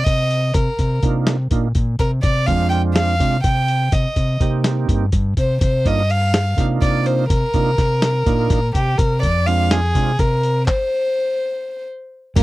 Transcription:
0.04 fingered electric bass C3, violin D#5, kick, closed hi-hat
0.31 closed hi-hat
0.54 fingered electric bass C3, violin A#4, kick, closed hi-hat
0.79 fingered electric bass C3, kick, closed hi-hat
1.03 fingered electric bass C3, tonewheel organ A#3 D4 D#4 F4, kick, closed hi-hat
1.27 snare, closed hi-hat
1.51 fingered electric bass A#2, tonewheel organ A#3 D4 D#4 F4, kick, closed hi-hat
1.75 fingered electric bass A#2, kick, closed hi-hat
1.99 fingered electric bass C3, violin A#4, kick, closed hi-hat
2.23 fingered electric bass C3, violin D5, kick, closed hi-hat
2.46 fingered electric bass F2, tonewheel organ G#3 C4 D4 F4, violin F5, kick, closed hi-hat
2.70 violin G5, closed hi-hat
2.95 violin F5, snare, closed hi-hat
3.20 fingered electric bass C3, tonewheel organ G#3 C4 D4 F4, kick, closed hi-hat
3.43 fingered electric bass C3, violin G5, kick, closed hi-hat
3.68 closed hi-hat
3.92 fingered electric bass C3, violin D#5, kick, closed hi-hat
4.16 fingered electric bass C3, kick, closed hi-hat
4.40 fingered electric bass C3, tonewheel organ A#3 C4 D#4 G4, kick, closed hi-hat
4.64 snare, closed hi-hat
4.88 fingered electric bass G2, tonewheel organ A#3 C4 D#4 G4, kick, closed hi-hat
5.12 fingered electric bass G2, kick, closed hi-hat
5.37 fingered electric bass C3, violin C5, kick, closed hi-hat
5.61 fingered electric bass C3, violin C5, kick, closed hi-hat
5.85 fingered electric bass G2, tonewheel organ A#3 D4 D#4 F4, violin D#5, kick, closed hi-hat
6.10 violin F5, closed hi-hat
6.34 snare, closed hi-hat
6.57 fingered electric bass C3, tonewheel organ A#3 D4 D#4 F4, kick, snare, closed hi-hat
6.82 fingered electric bass C3, violin D5, kick, closed hi-hat
7.06 violin C5, closed hi-hat
7.29 fingered electric bass C3, violin A#4, kick, closed hi-hat
7.54 fingered electric bass C3, tonewheel organ A#3 D4 D#4 F4, kick, closed hi-hat
7.78 fingered electric bass C3, kick, snare, closed hi-hat
8.02 snare, closed hi-hat
8.26 fingered electric bass A#2, tonewheel organ A#3 D4 D#4 F4, kick, closed hi-hat
8.50 fingered electric bass A#2, kick, snare, closed hi-hat
8.75 fingered electric bass C3, violin G4, kick, closed hi-hat
8.98 fingered electric bass C3, violin A#4, kick, closed hi-hat
9.22 fingered electric bass F2, violin D5, kick, closed hi-hat
9.46 tonewheel organ G#3 C4 D4 F4, violin F5, closed hi-hat
9.71 violin G#4, snare, closed hi-hat
9.94 fingered electric bass C3, tonewheel organ G#3 C4 D4 F4, kick, closed hi-hat
10.19 fingered electric bass C3, violin A#4, kick, closed hi-hat
10.43 closed hi-hat
10.68 violin C5, kick, clap
12.36 fingered electric bass G2, tonewheel organ G3 A#3 D4 F4, trombone A#3, violin A#4, kick, closed hi-hat, crash

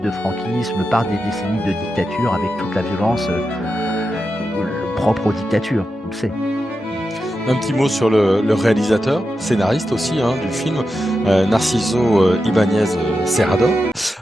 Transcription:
Already playing: violin F#4
0.02 grand piano F#2, cello F#3, viola A4, violin F#5
0.30 grand piano A3 C#4 A4
0.45 violin G#5
0.55 violin A5
0.80 grand piano A3 C#4 A4
1.05 grand piano B1, cello A3, violin D#4 F#5, viola B4
1.30 grand piano A3 D#4 B4
1.44 violin E5
1.56 grand piano E2, cello G#3, violin D4 G#5, viola G#4
1.82 grand piano G#3 D4 B4
1.96 violin A5
2.07 viola F#4, violin B5
2.32 grand piano G#3 D4 B4, viola G#4
2.58 grand piano F#2, cello F#3, violin C#4 A4, viola F#4
2.83 grand piano F#3 C#4 F#4
2.99 violin C#5
3.09 grand piano D2, violin B3 D5
3.36 grand piano F#3 B3 F#4
3.50 violin E5
3.60 grand piano E2, cello A3, violin C#4 F#5, viola A4
3.87 grand piano A3 C#4 E4
4.13 grand piano E2, cello G#3, violin D4 E5, viola B4
4.40 grand piano G#3 D4 E4
4.54 violin B4
4.67 grand piano A2, cello A3, violin C#4 B4, viola C#5
4.95 grand piano A3 C#4 E4
5.23 violin A4
5.48 grand piano A3 C#4 E4
6.03 grand piano A3 C#4 E4
6.29 grand piano A2, cello C#4, violin C#4, viola C#5
6.44 grand piano A3
6.56 grand piano E4
6.69 grand piano A3, cello D4, violin D4
6.81 grand piano A2, cello E4, violin E4, viola B4
6.96 grand piano E3
7.08 grand piano E4
7.20 grand piano A3, violin F#4, cello F#4
7.33 grand piano A2, cello E4, violin E4, viola A4
7.47 grand piano E3
7.60 grand piano E4
7.71 grand piano A3, cello D4, violin D4
7.85 grand piano G#2, cello C#4, violin C#4, viola E4
7.99 grand piano D4
8.13 grand piano E4
8.24 violin B3, cello B3, grand piano D4
8.35 grand piano G#2, violin C#4, cello C#4, viola G#4
8.52 grand piano G#3
8.64 grand piano E4
8.75 violin B3, cello B3, grand piano D4
8.88 grand piano A2, cello A3, violin A3
9.03 grand piano C#4
9.15 grand piano E4
9.26 violin C#4, grand piano C#4, cello C#4
9.39 grand piano E2, cello G#3, violin B4 E5, viola B4
9.52 grand piano B3
9.66 grand piano E4
9.79 cello A3, grand piano B3
9.90 grand piano E2, cello B3, viola G#4
10.04 grand piano B2
10.16 grand piano E4
10.29 grand piano B3, cello D4
10.41 grand piano E2, cello C#4
10.54 grand piano B2
10.67 grand piano E4
10.81 grand piano B3, cello B3
10.92 grand piano D#2, cello A3, viola F#4, violin F#5
11.06 grand piano B3
11.20 grand piano F#4
11.33 cello G#3, grand piano B3
11.44 grand piano D#2, cello B3, viola F#4
11.59 grand piano D#3
11.70 grand piano F#4
11.82 cello A3, grand piano B3
11.95 grand piano E2, cello G#3, viola G#4, violin E5
12.09 grand piano B3
12.20 grand piano E4
12.33 grand piano B3, cello B3
12.45 grand piano F#2, cello C#4, viola A4, violin A4 F#5
12.59 grand piano A3
12.71 grand piano C#4
12.84 grand piano A3, cello E4
12.96 grand piano F#2, cello F#4
13.09 grand piano C#3
13.22 grand piano C#4
13.34 grand piano A3, cello G#4
13.46 grand piano D2, cello F#4, viola B4, violin B4
13.60 grand piano B3
13.72 grand piano D4
13.84 grand piano B3, cello E4

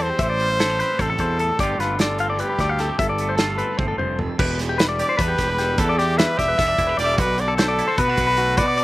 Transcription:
Already playing: fingered electric bass E2, clean electric guitar E2 E3 G3 G4
0.00 clean electric guitar C4, trumpet C5
0.10 clean electric guitar G4
0.19 fingered electric bass A1, clean electric guitar A2 E5, kick, closed hi-hat
0.23 trumpet C5
0.30 clean electric guitar D5
0.40 clean electric guitar G3, closed hi-hat
0.50 clean electric guitar C5
0.59 clean electric guitar E4 A4, snare, closed hi-hat
0.70 clean electric guitar G4
0.79 clean electric guitar C4 B4, closed hi-hat
0.99 fingered electric bass A1, clean electric guitar C3 C5, trumpet A4, kick, closed hi-hat
1.10 clean electric guitar A4
1.18 fingered electric bass E2, clean electric guitar B2 C5, kick, closed hi-hat
1.39 clean electric guitar A2 A4, closed hi-hat
1.59 fingered electric bass G1, clean electric guitar G2 D3 A3 C4 D5, trumpet G4, kick, closed hi-hat
1.63 clean electric guitar F4
1.79 fingered electric bass G1, clean electric guitar A3 B4, trumpet F4, snare, closed hi-hat
1.98 clean electric guitar F4 D5, trumpet A4, snare, closed hi-hat
2.18 clean electric guitar C4 F5, closed hi-hat
2.30 clean electric guitar D5
2.37 clean electric guitar G2 B4, trumpet G4, closed hi-hat
2.49 clean electric guitar B4
2.58 fingered electric bass D2, clean electric guitar A3 D5, kick, snare, closed hi-hat
2.69 clean electric guitar F5
2.79 clean electric guitar C4 A4, snare, closed hi-hat
2.89 clean electric guitar G4
2.99 fingered electric bass G1, clean electric guitar G2 E5, trumpet A4, kick, closed hi-hat
3.09 clean electric guitar D5
3.18 clean electric guitar A3, closed hi-hat
3.29 clean electric guitar C5
3.37 clean electric guitar F4 A4, snare, closed hi-hat
3.58 clean electric guitar C4 B4, closed hi-hat
3.77 fingered electric bass G1, clean electric guitar A2 C5, kick, high tom
3.88 clean electric guitar A4
3.98 fingered electric bass F1, clean electric guitar G2 C5, mid tom
4.19 clean electric guitar F2 A4, floor tom
4.38 fingered electric bass E1, clean electric guitar E2 G4 B4, kick, crash
4.59 clean electric guitar E3, snare, closed hi-hat
4.69 clean electric guitar G4
4.78 clean electric guitar G3 B4, snare, closed hi-hat
4.89 clean electric guitar D5
4.99 clean electric guitar G4, trumpet D5, closed hi-hat
5.09 clean electric guitar C5
5.17 fingered electric bass E2, clean electric guitar D4 B4, trumpet B4, kick, closed hi-hat
5.28 clean electric guitar G4
5.38 fingered electric bass E1, clean electric guitar G4, kick, snare, closed hi-hat
5.48 clean electric guitar B4
5.58 clean electric guitar G3 G4, snare, closed hi-hat
5.78 clean electric guitar E2 G4 B4, fingered electric bass E2, trumpet A4, kick, closed hi-hat
5.89 clean electric guitar D5
5.98 clean electric guitar E3 D5, trumpet G4, snare, closed hi-hat
6.17 clean electric guitar G3 E5, trumpet B4, snare, closed hi-hat
6.38 fingered electric bass E1, clean electric guitar G4 D5, trumpet E5, kick, snare, closed hi-hat
6.48 clean electric guitar B4
6.58 fingered electric bass E1, clean electric guitar B3 E5, kick, snare, closed hi-hat
6.67 clean electric guitar D4 D5
6.78 fingered electric bass E1, clean electric guitar E4, kick, closed hi-hat
6.87 clean electric guitar G4 B4
6.97 fingered electric bass E1, clean electric guitar G3 D5, trumpet D5, snare, closed hi-hat
7.05 clean electric guitar E5
7.17 fingered electric bass B1, clean electric guitar B2 F#4 D5, trumpet B4, kick, closed hi-hat
7.38 clean electric guitar D3, trumpet D5, closed hi-hat
7.48 clean electric guitar A4
7.56 trumpet A4, clean electric guitar C5, snare, closed hi-hat
7.60 clean electric guitar A3
7.68 clean electric guitar D5
7.79 clean electric guitar E4, closed hi-hat
7.88 clean electric guitar F#4 C5
7.98 fingered electric bass B2, clean electric guitar B3 B4, trumpet B4, kick, closed hi-hat
8.08 clean electric guitar D4 F#4
8.17 fingered electric bass B1, clean electric guitar F#4, kick, closed hi-hat
8.27 clean electric guitar B4
8.37 clean electric guitar A3 F#4, closed hi-hat
8.57 fingered electric bass B2, clean electric guitar B2 F#4 B4, trumpet D5, kick, closed hi-hat
8.68 clean electric guitar D5
8.77 clean electric guitar D3 D5, closed hi-hat

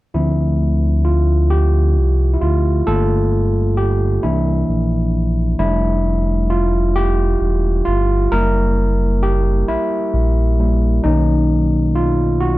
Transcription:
0.14 analog synth bass D2, tine electric piano F3 C4 E4
1.05 tine electric piano F4
1.50 tine electric piano G4
1.97 analog synth bass C2
2.34 tine electric piano E4
2.41 analog synth bass D2, tine electric piano F4
2.87 analog synth bass G1, tine electric piano A3 A#3 F4 A4
3.77 tine electric piano G4
4.23 analog synth bass C2, tine electric piano E3 A#3 D4 E4
4.69 analog synth bass A#1
5.59 analog synth bass F1, tine electric piano G3 A3 D4 E4
6.50 tine electric piano F4
6.96 tine electric piano G4
7.41 analog synth bass E1
7.85 analog synth bass G1, tine electric piano F4
8.32 analog synth bass F#1, tine electric piano G3 A#3 E4 A#4
9.23 tine electric piano G4
9.68 analog synth bass A#1, tine electric piano E4
10.14 analog synth bass A#1
10.59 tine electric piano G3 A#3 E4
11.04 analog synth bass B1, tine electric piano D#3 A#3 C#4 D#4
11.95 tine electric piano F4
12.40 tine electric piano F#4

